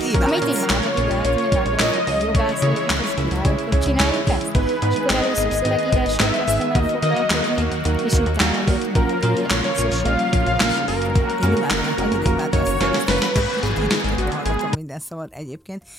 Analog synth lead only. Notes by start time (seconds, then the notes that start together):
0.14 A#4
0.69 C#5
1.25 C#5
1.80 D#5
2.35 C#5
2.62 C#5
4.55 B4
5.10 D#5
5.65 D#5
6.20 E5
6.75 D#5
7.03 D#5
8.96 A#4
9.51 C#5
9.64 C#5
10.06 F5
10.47 F5
10.88 A#4
12.53 C#5
13.08 B4
13.63 G#4
14.18 F#4
14.45 G#4